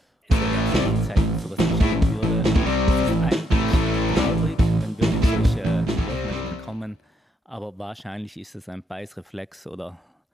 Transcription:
0.31 0.71 A1 medium
0.31 0.73 A2 medium
0.31 0.74 E3 medium
0.31 0.74 A3 loud
0.31 kick loud
0.31 open hi-hat medium
0.53 open hi-hat medium
0.74 0.84 C2 medium
0.74 0.84 C3 medium
0.74 0.84 G3 medium
0.74 snare loud
0.74 open hi-hat medium
0.85 1.04 A1 medium
0.85 1.02 A2 medium
0.85 1.02 E3 medium
0.96 open hi-hat medium
1.17 1.36 A1 medium
1.17 1.34 A2 medium
1.17 1.34 E3 medium
1.17 kick medium
1.17 open hi-hat medium
1.38 open hi-hat medium
1.59 1.69 A1 medium
1.59 1.69 A2 medium
1.59 1.70 E3 medium
1.59 snare loud
1.59 open hi-hat medium
1.71 1.80 A1 medium
1.71 1.81 A2 medium
1.71 1.81 E3 medium
1.81 1.90 A2 loud
1.81 1.91 A3 medium
1.81 1.91 E4 medium
1.81 kick loud
1.81 open hi-hat medium
1.90 2.11 A1 medium
1.90 2.09 A2 medium
1.90 2.09 E3 medium
2.02 kick loud
2.02 open hi-hat medium
2.23 2.43 A1 medium
2.23 2.41 A2 medium
2.23 2.41 E3 medium
2.23 open hi-hat medium
2.44 2.54 A1 medium
2.44 2.54 A2 medium
2.44 2.55 E3 medium
2.44 snare loud
2.44 open hi-hat medium
2.56 2.65 A1 medium
2.56 2.66 A2 medium
2.56 2.66 E3 loud
2.56 kick loud
2.65 3.06 C2 medium
2.65 3.08 C3 loud
2.65 3.08 G3 medium
2.65 3.09 C4 loud
2.65 open hi-hat medium
2.88 kick loud
2.88 open hi-hat medium
3.07 3.28 A1 medium
3.07 3.26 A2 medium
3.07 3.26 E3 medium
3.07 open hi-hat medium
3.31 snare loud
3.31 open hi-hat medium
3.51 3.72 A1 loud
3.51 3.71 A2 medium
3.51 3.72 E3 loud
3.51 3.72 A3 loud
3.51 kick loud
3.51 open hi-hat medium
3.73 4.14 A1 medium
3.73 4.15 A2 loud
3.73 4.16 E3 medium
3.73 4.16 A3 loud
3.73 kick loud
3.73 open hi-hat medium
3.94 open hi-hat medium
4.16 4.26 C2 medium
4.16 4.26 C3 loud
4.16 4.27 G3 loud
4.16 snare loud
4.16 open hi-hat medium
4.26 4.47 A1 medium
4.26 4.45 A2 medium
4.26 4.45 E3 medium
4.38 open hi-hat medium
4.59 4.79 A1 medium
4.59 4.77 A2 medium
4.59 4.77 E3 medium
4.59 kick medium
4.59 open hi-hat medium
4.80 open hi-hat medium
5.01 5.11 A1 medium
5.01 5.12 A2 medium
5.01 5.13 E3 medium
5.01 snare loud
5.01 open hi-hat medium
5.12 5.22 A1 medium
5.12 5.24 A2 medium
5.12 5.23 E3 medium
5.23 5.33 A2 medium
5.23 5.33 A3 medium
5.23 5.34 E4 loud
5.23 kick loud
5.23 open hi-hat medium
5.34 5.54 A1 medium
5.34 5.51 A2 medium
5.34 5.51 E3 medium
5.45 kick loud
5.45 open hi-hat medium
5.65 5.85 A1 medium
5.65 5.83 A2 medium
5.65 5.84 E3 medium
5.65 open hi-hat medium
5.88 5.97 A1 medium
5.88 5.96 A2 medium
5.88 5.97 E3 medium
5.88 snare loud
5.88 open hi-hat medium
5.98 6.08 A1 medium
5.98 6.08 A2 medium
5.98 6.08 E3 loud
5.98 kick loud
6.08 6.28 C2 medium
6.08 6.28 C3 medium
6.08 6.29 G3 medium
6.08 6.29 C4 loud
6.08 open hi-hat medium
6.29 6.69 C2 medium
6.29 6.72 C3 medium
6.29 6.72 G3 medium
6.29 6.72 C4 loud
6.29 snare medium
6.51 high tom medium
6.71 6.92 A1 medium
6.71 6.93 A2 medium
6.71 6.94 E3 medium
6.71 6.93 A3 medium
6.71 mid tom medium
6.83 mid tom medium
6.94 7.14 D2 loud
6.94 7.14 D3 medium
6.94 7.15 A3 loud
6.94 7.15 D4 loud
6.94 floor tom loud
7.05 floor tom medium

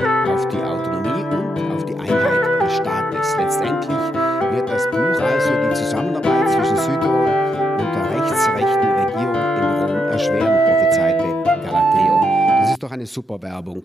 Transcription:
0.00 1.00 C3 medium
0.00 0.06 B4 loud
0.05 0.24 A4 loud
0.26 1.00 B3 medium
0.26 0.49 G4 medium
0.52 0.77 C4 medium
0.52 1.78 E4 medium
0.79 1.01 C4 medium
1.04 2.05 D3 medium
1.31 2.08 G3 medium
1.56 1.81 E3 medium
2.08 2.60 C3 medium
2.08 3.09 E3 medium
2.08 2.33 B3 medium
2.08 3.10 C4 medium
2.08 3.13 E4 medium
2.08 2.26 B4 loud
2.25 2.43 B4 loud
2.25 2.29 D5 loud
2.34 3.09 B3 medium
2.42 2.46 A4 loud
2.42 2.62 B4 loud
2.60 2.84 B2 medium
2.60 2.84 G4 medium
2.85 3.11 C3 medium
2.85 3.09 A4 medium
3.12 4.16 D3 medium
3.12 3.39 A4 loud
3.38 3.63 C4 medium
3.38 3.65 G4 medium
3.63 3.89 C4 medium
3.63 3.85 F4 medium
3.86 4.13 C4 medium
3.86 4.12 E4 medium
4.13 5.16 C3 medium
4.13 4.42 E4 loud
4.40 5.17 B3 medium
4.40 4.67 G4 medium
4.67 5.17 C4 medium
4.67 4.92 B4 medium
4.92 5.19 E4 medium
4.92 5.18 B4 loud
5.19 6.23 D3 medium
5.19 5.94 C5 loud
5.45 6.21 D4 medium
5.71 5.95 F4 medium
5.97 6.20 F4 medium
6.23 7.25 C3 medium
6.23 7.25 E3 medium
6.23 6.49 B3 medium
6.23 6.74 C4 medium
6.23 7.00 E4 medium
6.23 6.43 G4 loud
6.42 6.47 A4 loud
6.46 6.60 G4 loud
6.50 7.25 B3 medium
6.59 6.64 F4 loud
6.63 6.79 G4 loud
6.75 7.25 C4 medium
6.75 7.06 E4 medium
7.01 7.28 E4 medium
7.01 7.55 G4 loud
7.27 7.78 D3 medium
7.53 8.29 C4 medium
7.53 7.83 G4 medium
7.79 8.04 E3 medium
7.79 8.11 F4 medium
8.04 8.31 D3 medium
8.09 8.34 E4 loud
8.09 8.14 G4 medium
8.30 9.32 C3 medium
8.30 8.58 A4 loud
8.57 8.81 B3 medium
8.57 9.07 G4 medium
8.82 9.07 B3 medium
9.08 9.32 B3 medium
9.12 9.85 F4 medium
9.34 10.39 D3 medium
9.62 9.86 D4 medium
9.88 10.37 D4 medium
9.92 10.15 B4 medium
10.13 10.37 F4 medium
10.17 10.40 C5 medium
10.17 10.22 D5 medium
10.40 10.92 C3 medium
10.40 11.18 E4 medium
10.44 11.19 E5 loud
10.67 11.42 B3 medium
10.92 11.41 E3 medium
11.19 11.45 E4 medium
11.45 12.49 D3 medium
11.45 12.21 F4 medium
11.45 11.52 F5 loud
11.71 12.46 C4 medium
11.71 12.24 A5 loud
11.95 12.74 G3 medium
12.22 12.45 F4 medium
12.22 12.74 G5 loud
12.48 12.75 C3 medium
12.48 12.75 E4 medium

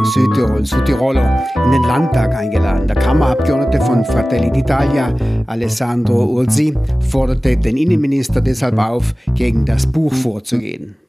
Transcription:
0.00 0.44 C#6 loud
0.16 0.37 G#2 loud
0.31 0.57 B3 medium
0.31 0.57 G#4 medium
0.31 0.57 A4 medium
0.31 0.57 C#5 medium
0.44 0.65 C#2 medium
0.72 0.93 C2 loud
0.72 0.98 C4 medium
0.72 0.98 E4 medium
0.72 0.98 B4 medium
0.72 0.99 D5 loud
1.01 1.07 E5 medium
1.15 1.36 C2 loud
1.15 1.41 C4 medium
1.15 1.41 E4 medium
1.15 1.41 B4 medium
1.15 1.41 D5 medium
1.15 1.54 G5 loud
1.55 1.89 E2 loud
1.55 1.74 C4 medium
1.55 1.74 E4 medium
1.55 1.74 B4 medium
1.55 1.74 D5 medium
1.55 2.01 B5 loud
1.83 2.28 C4 medium
1.83 2.28 E4 medium
1.83 2.28 B4 medium
1.83 2.29 D5 medium
1.99 2.14 G5 loud
2.12 2.33 B1 medium
2.12 2.68 E5 medium
2.55 2.65 E2 loud
2.55 2.81 C4 medium
2.55 2.81 E4 medium
2.55 2.81 B4 medium
2.55 2.81 D5 medium
2.68 2.79 F#1 medium
2.83 2.93 G1 medium
2.96 3.29 C2 loud
2.96 3.22 C4 medium
2.96 3.22 E4 medium
2.96 3.23 B4 medium
2.96 3.23 D5 loud
3.25 3.38 C5 medium
3.38 3.49 E2 medium
3.38 3.65 C4 medium
3.38 3.65 E4 medium
3.38 3.65 B4 medium
3.38 3.65 D5 medium
3.38 3.83 E5 loud
3.67 3.82 C2 loud
3.79 4.02 C3 loud
3.79 3.98 C4 medium
3.79 3.98 E4 medium
3.79 3.98 B4 medium
3.79 3.98 D5 medium
3.79 3.98 F#5 loud
3.96 4.93 E5 medium
4.08 4.20 C2 medium
4.08 4.53 C4 medium
4.08 4.53 E4 medium
4.08 4.53 B4 medium
4.08 4.53 D5 medium
4.37 4.48 E2 medium
4.52 4.61 C2 medium
4.65 4.76 B1 medium
4.79 4.89 C2 medium
4.79 5.05 C4 medium
4.79 5.05 E4 medium
4.79 5.05 B4 medium
4.79 5.06 D5 medium
5.07 5.17 B1 medium
5.20 5.42 A1 loud
5.63 5.73 A2 loud
6.05 6.26 G#2 medium
6.33 6.39 A2 soft
6.47 6.57 A2 loud
6.75 6.85 A1 medium
6.89 7.10 B1 medium
7.17 7.38 E1 medium
7.45 7.66 A1 loud
7.88 7.98 A2 medium
8.29 8.50 A1 medium
8.57 8.63 A2 soft
8.72 8.82 A2 loud
9.00 9.10 A1 medium
9.27 9.38 B1 medium
9.41 9.52 B1 medium
9.55 9.66 C#2 medium
9.69 9.90 C2 loud
10.11 10.22 C3 medium
10.53 10.60 B2 loud

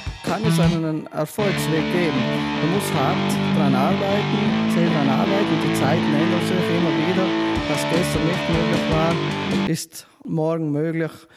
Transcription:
0.07 kick loud
0.07 crash medium
0.26 snare loud
0.26 crash medium
0.44 0.63 E3 loud
0.44 crash medium
0.63 kick loud
0.63 crash loud
1.39 1.76 D3 medium
1.39 1.60 A3 medium
1.39 1.57 D4 loud
1.58 1.78 A3 medium
1.58 1.79 D4 medium
1.77 2.14 D3 medium
1.77 1.97 A3 medium
1.77 1.95 D4 medium
1.96 2.15 A3 medium
1.96 2.17 D4 medium
2.15 2.54 D3 loud
2.15 2.37 A3 loud
2.15 2.34 D4 loud
2.35 2.55 A3 medium
2.35 2.56 D4 medium
2.55 2.73 D3 medium
2.55 2.74 A3 medium
2.55 2.75 D4 medium
2.74 2.92 G2 medium
2.74 2.93 D3 medium
2.74 2.95 G3 loud
2.93 3.31 G2 loud
2.93 3.15 D3 loud
2.93 3.12 G3 loud
3.13 3.31 D3 medium
3.13 3.33 G3 medium
3.32 3.68 G2 medium
3.32 3.52 D3 medium
3.32 3.50 G3 medium
3.51 3.70 D3 medium
3.51 3.70 G3 medium
3.70 4.07 G2 loud
3.70 3.90 D3 loud
3.70 3.88 G3 loud
3.89 4.08 D3 medium
3.89 4.09 G3 medium
4.08 4.46 G2 medium
4.08 4.46 D3 medium
4.08 4.47 G3 medium
4.46 4.86 A2 medium
4.46 4.69 E3 loud
4.46 4.66 A3 loud
4.66 4.87 E3 medium
4.66 4.88 A3 medium
4.86 5.23 A2 medium
4.86 5.07 E3 medium
4.86 5.05 A3 medium
5.06 5.24 E3 medium
5.06 5.26 A3 medium
5.24 5.61 A2 loud
5.24 5.44 E3 loud
5.24 5.42 A3 loud
5.43 5.62 E3 medium
5.43 5.64 A3 medium
5.62 5.98 A2 medium
5.62 6.00 E3 medium
5.62 6.02 A3 medium
5.99 6.36 A2 loud
5.99 6.21 E3 loud
5.99 6.19 A3 loud
6.19 6.37 E3 medium
6.19 6.40 A3 medium
6.38 6.77 A2 medium
6.38 6.60 E3 medium
6.38 6.58 A3 medium
6.59 6.78 E3 medium
6.59 6.79 A3 medium
6.78 7.14 A2 medium
6.78 6.98 E3 loud
6.78 6.96 A3 loud
6.97 7.16 E3 medium
6.97 7.17 A3 medium
7.15 7.53 A2 medium
7.15 7.54 E3 medium
7.15 7.55 A3 medium
7.55 7.93 D3 medium
7.55 7.75 A3 loud
7.55 7.73 D4 loud
7.55 kick loud
7.55 crash loud
7.74 7.94 A3 medium
7.74 7.96 D4 medium
7.74 ride medium
7.93 8.31 D3 medium
7.93 8.16 A3 medium
7.93 8.13 D4 medium
7.93 snare loud
7.93 ride loud
8.14 8.32 A3 medium
8.14 8.34 D4 medium
8.14 kick medium
8.14 ride medium
8.32 8.71 D3 loud
8.32 8.53 A3 loud
8.32 8.51 D4 loud
8.32 ride loud
8.52 8.73 A3 medium
8.52 8.73 D4 medium
8.52 kick loud
8.52 ride medium
8.72 8.90 D3 medium
8.72 8.91 A3 medium
8.72 8.91 D4 medium
8.72 snare loud
8.72 ride loud
8.91 9.09 G2 medium
8.91 9.10 D3 medium
8.91 9.11 G3 loud
8.91 kick loud
8.91 ride medium
9.10 9.45 G2 loud
9.10 9.29 D3 loud
9.10 9.27 G3 loud
9.10 ride loud
9.28 9.46 D3 medium
9.28 9.47 G3 medium
9.28 ride medium
9.46 9.67 G2 medium
9.46 9.67 D3 medium
9.46 9.65 G3 medium
9.51 snare loud
9.51 ride loud

